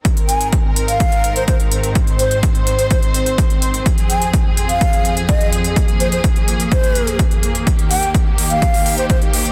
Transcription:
0.05 3.82 G#2 medium
0.05 3.82 D#3 medium
0.05 5.72 C4 medium
0.05 1.94 A#4 medium
0.05 kick loud
0.05 closed hi-hat medium
0.17 closed hi-hat soft
0.29 0.48 G#5 medium
0.29 closed hi-hat medium
0.41 closed hi-hat medium
0.53 kick loud
0.53 closed hi-hat medium
0.76 closed hi-hat medium
0.88 1.34 F5 medium
0.88 closed hi-hat medium
1.00 kick loud
1.00 closed hi-hat medium
1.12 closed hi-hat soft
1.24 closed hi-hat medium
1.36 1.44 C5 medium
1.36 closed hi-hat soft
1.48 1.55 C5 medium
1.48 kick loud
1.48 closed hi-hat medium
1.60 closed hi-hat soft
1.72 closed hi-hat medium
1.83 closed hi-hat soft
1.95 3.84 C5 medium
1.95 kick loud
1.95 closed hi-hat medium
2.07 closed hi-hat soft
2.19 2.38 C5 medium
2.19 closed hi-hat medium
2.31 closed hi-hat soft
2.43 kick loud
2.43 closed hi-hat medium
2.55 closed hi-hat soft
2.67 closed hi-hat medium
2.79 2.86 C5 medium
2.79 closed hi-hat soft
2.91 2.98 C5 medium
2.91 kick loud
2.91 closed hi-hat medium
3.02 closed hi-hat soft
3.14 closed hi-hat medium
3.26 closed hi-hat soft
3.38 kick loud
3.38 closed hi-hat medium
3.50 closed hi-hat soft
3.62 closed hi-hat medium
3.74 closed hi-hat soft
3.86 7.63 F2 medium
3.86 7.63 F3 medium
3.86 7.63 G#4 medium
3.86 kick loud
3.86 closed hi-hat medium
3.98 closed hi-hat soft
4.10 4.29 G#5 medium
4.10 closed hi-hat medium
4.22 closed hi-hat soft
4.33 kick loud
4.33 closed hi-hat medium
4.57 closed hi-hat medium
4.69 5.14 F5 medium
4.69 closed hi-hat soft
4.81 kick loud
4.81 closed hi-hat medium
4.93 closed hi-hat soft
5.05 closed hi-hat medium
5.17 closed hi-hat soft
5.29 5.48 D#5 medium
5.29 kick loud
5.29 closed hi-hat medium
5.41 closed hi-hat soft
5.53 closed hi-hat medium
5.64 closed hi-hat soft
5.76 9.52 A#3 medium
5.76 kick loud
5.76 closed hi-hat medium
5.88 closed hi-hat soft
6.00 6.08 C5 medium
6.00 closed hi-hat medium
6.12 6.20 C5 medium
6.12 closed hi-hat soft
6.24 kick loud
6.24 closed hi-hat medium
6.36 closed hi-hat soft
6.48 closed hi-hat medium
6.60 closed hi-hat soft
6.72 7.19 C5 medium
6.72 kick loud
6.72 closed hi-hat medium
6.84 closed hi-hat soft
6.95 closed hi-hat medium
7.07 closed hi-hat soft
7.19 kick loud
7.19 closed hi-hat medium
7.31 closed hi-hat soft
7.43 closed hi-hat medium
7.55 closed hi-hat soft
7.67 9.52 D#2 medium
7.67 9.52 D#3 medium
7.67 9.52 G4 medium
7.67 kick loud
7.67 closed hi-hat medium
7.79 closed hi-hat soft
7.91 8.10 G5 medium
7.91 open hi-hat loud
8.03 closed hi-hat soft
8.14 kick loud
8.14 closed hi-hat medium
8.38 open hi-hat loud
8.50 8.95 F5 medium
8.50 closed hi-hat soft
8.62 kick loud
8.62 closed hi-hat medium
8.74 open hi-hat medium
8.86 open hi-hat loud
8.98 9.05 C5 medium
8.98 closed hi-hat soft
9.10 9.17 C5 medium
9.10 kick loud
9.10 closed hi-hat medium
9.22 closed hi-hat soft
9.34 open hi-hat loud
9.45 closed hi-hat soft

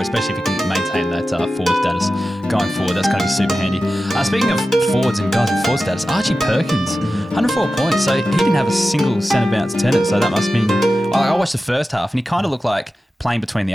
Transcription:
0.00 0.13 G3 medium
0.00 0.10 A#3 medium
0.00 0.10 F4 medium
0.00 0.18 G4 medium
0.00 0.10 A4 medium
0.16 0.74 D3 medium
0.16 0.34 A#3 soft
0.16 0.34 F4 soft
0.16 0.35 A4 medium
0.16 0.45 C5 medium
0.46 0.66 A#3 medium
0.46 0.66 F4 medium
0.46 0.66 A4 medium
0.46 0.59 D5 medium
0.59 0.76 D#5 medium
0.75 1.35 D3 medium
0.75 0.86 C4 soft
0.75 0.86 F4 soft
0.75 0.87 G#4 medium
0.75 1.70 C5 loud
0.93 1.34 C4 medium
0.93 1.34 F4 medium
0.93 1.34 G#4 medium
1.38 1.96 D3 medium
1.38 1.64 C4 medium
1.38 1.64 F4 medium
1.38 1.64 G#4 medium
1.66 1.86 C4 medium
1.66 1.87 F4 medium
1.66 1.87 G#4 medium
1.66 2.62 B4 medium
2.00 2.57 G2 medium
2.00 2.28 F3 medium
2.00 2.28 B3 soft
2.00 2.28 D#4 soft
2.43 2.69 F3 medium
2.43 2.70 B3 medium
2.43 2.70 D#4 medium
2.60 3.18 D3 medium
2.60 2.88 D5 medium
2.75 3.01 F3 medium
2.75 3.01 B3 medium
2.75 3.01 D#4 medium
2.88 3.03 D#5 medium
3.03 3.30 G3 medium
3.03 3.30 A#3 medium
3.03 3.31 D#4 medium
3.03 3.19 G5 medium
3.20 3.79 C3 medium
3.20 3.49 F5 medium
3.37 3.77 G3 medium
3.37 3.77 A#3 medium
3.37 3.78 D#4 medium
3.50 4.10 D#5 medium
3.81 4.39 G2 medium
3.81 3.99 G3 medium
3.81 4.00 A#3 medium
3.81 4.00 D#4 medium
4.10 4.29 G3 medium
4.10 4.29 A#3 medium
4.10 4.30 D#4 medium
4.10 4.43 D5 medium
4.41 5.00 C3 medium
4.41 4.71 G3 soft
4.41 4.71 A#3 soft
4.41 4.72 D#4 medium
4.41 4.58 C5 loud
4.58 4.63 A4 medium
4.72 5.01 A#4 medium
4.87 5.13 G3 medium
4.87 5.13 A#3 medium
4.87 5.14 D#4 medium
5.03 5.62 G2 medium
5.03 5.31 D#5 medium
5.20 5.45 G3 medium
5.20 5.45 A#3 medium
5.20 5.45 D#4 medium
5.32 5.46 G5 medium
5.47 5.74 D#3 medium
5.47 5.74 A3 medium
5.47 5.74 D4 medium
5.47 5.62 G5 medium
5.64 6.22 F2 medium
5.64 5.80 F5 loud
5.79 6.20 D#3 medium
5.79 6.20 A3 medium
5.79 6.11 D#5 medium
6.09 6.38 C5 medium
6.25 6.83 C3 medium
6.25 6.51 D#3 medium
6.25 6.51 A3 medium
6.25 6.51 D4 medium
6.41 6.69 D#5 medium
6.54 6.73 D#3 medium
6.54 6.73 A3 medium
6.54 6.73 D4 medium
6.69 7.48 D5 medium
6.86 7.44 F2 medium
6.86 7.27 D#3 medium
6.86 7.27 A3 soft
6.86 7.27 D4 medium
7.30 7.57 D#3 medium
7.30 7.57 A3 medium
7.30 7.57 D4 medium
7.47 8.05 C3 medium
7.47 7.76 C5 medium
7.63 7.88 D#3 medium
7.63 7.88 A3 medium
7.63 7.88 D4 medium
7.77 7.91 D5 medium
7.92 8.18 G3 medium
7.92 8.18 D4 medium
7.92 8.18 F4 medium
7.92 8.08 D#5 medium
8.08 8.66 A#2 medium
8.08 8.30 C5 medium
8.25 8.65 G3 medium
8.25 8.65 D4 medium
8.25 8.65 F4 medium
8.32 8.39 C5 medium
8.39 8.95 A#4 medium
8.68 9.26 F3 medium
8.68 8.87 G3 medium
8.68 8.87 D4 medium
8.68 8.87 F4 medium
8.99 9.25 G3 medium
8.99 9.25 D4 medium
8.99 9.25 F4 medium
8.99 9.07 A4 medium
9.30 9.88 A#2 medium
9.30 9.71 G3 medium
9.30 9.71 D4 soft
9.30 9.71 F4 medium
9.30 9.93 G4 medium
9.73 10.00 G3 medium
9.73 10.00 D4 medium
9.73 10.00 F4 medium
9.91 10.48 F3 medium
9.91 10.23 A#4 medium
10.07 10.32 G3 medium
10.07 10.32 D4 soft
10.07 10.33 F4 medium
10.22 10.27 C5 medium
10.35 10.61 G3 medium
10.35 10.61 D4 medium
10.35 10.62 F4 medium
10.35 10.64 D5 medium
10.53 11.10 A#2 medium
10.68 11.08 G3 medium
10.68 11.08 D4 medium
10.68 11.09 F4 medium
10.68 10.83 C5 medium
10.82 11.10 A#4 medium
11.12 11.42 F3 medium
11.12 11.30 G3 soft
11.12 11.30 D4 medium
11.12 11.31 F4 medium
11.12 11.42 G4 medium

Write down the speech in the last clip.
Especially if he can maintain that uh, forward status going forward, that's going to be super handy. Uh, speaking of forwards and guys with forward status, Archie Perkins, 104 points. So he didn't have a single centre bounce tenant. So that must mean I, I watched the first half, and he kind of looked like playing between the